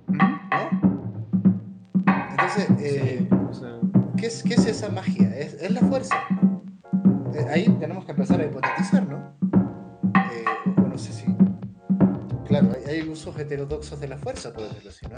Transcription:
0.08 taiko low-mid, taiko high
0.21 taiko rim, taiko high
0.52 taiko rim
0.72 taiko high
0.82 taiko, taiko low-mid, taiko high
1.02 taiko low-mid
1.14 taiko low-mid
1.33 taiko low-mid, taiko high
1.45 taiko low-mid, taiko high
1.95 taiko high
2.07 taiko rim, taiko, taiko high
2.39 taiko rim
2.57 taiko high
2.69 taiko low-mid, taiko mid, taiko high
3.00 taiko low-mid, taiko mid
3.19 taiko high
3.31 taiko, taiko low-mid, taiko mid, taiko high
3.82 taiko high
3.94 taiko low-mid, taiko mid, taiko high
4.14 taiko high
4.44 taiko high
4.57 taiko, taiko low-mid, taiko high
4.75 taiko low-mid
4.88 taiko low-mid
5.07 taiko high
5.19 taiko low-mid, taiko high
5.69 taiko high
5.81 taiko, taiko low-mid, taiko high
6.12 taiko rim
6.30 taiko high
6.42 taiko high
6.93 taiko high
7.05 taiko, taiko mid, taiko high
7.26 taiko mid
7.38 taiko mid
7.55 taiko high
7.67 taiko mid, taiko high
8.17 taiko high
8.30 taiko, taiko mid, taiko high
8.63 taiko rim
8.79 taiko high
8.92 taiko high
9.42 taiko high
9.54 taiko, taiko low-mid, taiko high
10.03 taiko low-mid, taiko high
10.15 taiko rim, taiko high
10.47 taiko rim
10.66 taiko high
10.77 taiko, taiko low-mid, taiko high
10.97 taiko low-mid
11.09 taiko low-mid
11.27 taiko low-mid, taiko high
11.39 taiko low-mid, taiko high
11.89 taiko high
12.00 taiko, taiko low-mid, taiko mid, taiko high
12.31 taiko low-mid, taiko mid
12.50 taiko low-mid, taiko mid, taiko high
12.61 taiko low-mid, taiko mid, taiko high

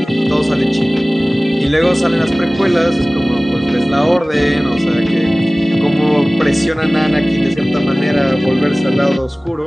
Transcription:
0.08 E3 A3 B3 C#4 G4
1.82 E3 A3 B3 C#4 G4
2.26 E2 D#3 G#3 B3 C#4 F4
2.57 E2 D#3 G#3 B3 C#4 F4
4.32 E2 D#3 G#3 B3 C#4 F4
4.77 E3 F#3 A3 C#4 E4
5.07 E3 F#3 A3 C#4 E4
6.82 E3 F#3 A3 C#4 E4
7.57 E3 G3 B3 D4 F#4

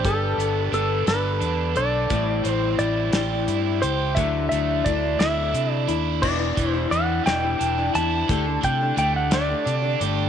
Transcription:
Already playing: G4
0.05 G1 G3 B3 D4 A4, kick, closed hi-hat
0.38 G1 B3, closed hi-hat
0.72 G1 G3 B3 D4 A4, closed hi-hat
1.07 G1 G3 B3 D4 A4 B4, snare, closed hi-hat
1.40 E2 D4, closed hi-hat
1.75 B1 B3 D4 A4 D5, closed hi-hat
2.10 A1 A2 G3 C4 E4 G4, kick, closed hi-hat
2.44 A1 C4, closed hi-hat
2.51 C5
2.79 A1 G3 C4 E4 G4 D5, closed hi-hat
3.13 A1 A2 G3 C4 E4 G4, snare, closed hi-hat
3.48 G2 E4, closed hi-hat
3.81 C#2 C4 E4 G4 C5, closed hi-hat
4.15 D2 D3 F#3 A3 D4 E4 E5, kick, closed hi-hat
4.49 D2 A3 E5, closed hi-hat
4.84 D2 F#3 A3 D4 E4 D5, kick, closed hi-hat
5.19 D2 D3 F#3 A3 D4 E4 E5, snare, closed hi-hat
5.54 C3 D4, closed hi-hat
5.73 D5
5.88 D#2 A3 D4 E4, closed hi-hat
6.22 E1 E2 B2 E3 G3 D4 E4 D5, kick, crash
6.39 E3 G3 D4 E4
6.57 E1 E3, kick, closed hi-hat
6.71 D4 E4 C5
6.75 E3 G3
6.90 E2 E3 G3 D4 E4 F#5, closed hi-hat
7.26 E1 E2 B2 E3 G3 D4 E4 G5, snare, closed hi-hat
7.43 E3 G3 D4 E4
7.59 E1 D4, closed hi-hat
7.78 E3 G3 D4 E4
7.95 E2 E3 G3 D4 E4 A5, closed hi-hat
8.29 D2 D3 A3 D4 G4, kick, closed hi-hat
8.47 A3 D4 G4
8.62 C3 D3 G5, kick, closed hi-hat
8.81 A3 D4 G4
8.97 D2 D3 A3 D4 G4 G5, closed hi-hat
9.16 F#5
9.31 D3 A3 D4 G4 D5, snare, closed hi-hat
9.49 A3 D4 G4
9.66 C3 D4, closed hi-hat
9.82 A3 D4 G4
10.00 G1 D3 A3 D4 G4, closed hi-hat

